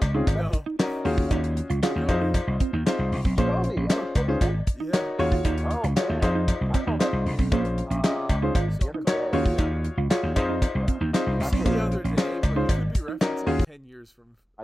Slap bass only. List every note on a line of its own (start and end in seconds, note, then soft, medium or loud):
0.02 0.21 C#2 medium
0.27 0.46 G#1 medium
1.05 1.24 D#2 medium
1.31 1.59 D#2 loud
1.70 1.79 C#2 medium
1.96 2.05 D#2 medium
2.09 2.37 F2 loud
2.47 2.57 C2 medium
2.73 2.83 D#2 medium
2.99 3.09 C2 medium
3.12 3.22 C2 medium
3.25 3.34 B1 medium
3.38 3.66 A#1 loud
3.77 3.86 A#1 medium
4.15 4.34 C#2 medium
4.41 4.60 G#1 medium
5.19 5.38 D#2 medium
5.45 5.73 D#2 loud
5.84 5.93 C#2 medium
6.10 6.19 D#2 medium
6.22 6.51 F2 loud
6.61 6.71 C2 medium
6.87 6.97 D#2 medium
7.13 7.22 C2 medium
7.26 7.35 C2 medium
7.39 7.48 B1 medium
7.52 7.80 A#1 loud
7.91 8.00 A#1 medium
8.30 8.48 C#2 medium
8.55 8.74 G#1 medium
9.33 9.52 D#2 medium
9.59 9.87 D#2 loud
9.97 10.07 C#2 medium
10.23 10.33 D#2 medium
10.36 10.65 F2 loud
10.75 10.85 C2 medium
11.01 11.10 D#2 medium
11.27 11.36 C2 medium
11.40 11.49 C2 medium
11.53 11.62 B1 medium
11.66 11.94 A#1 loud
12.04 12.14 A#1 medium
12.43 12.62 C#2 medium
12.69 12.88 G#1 medium
13.47 13.65 D#2 medium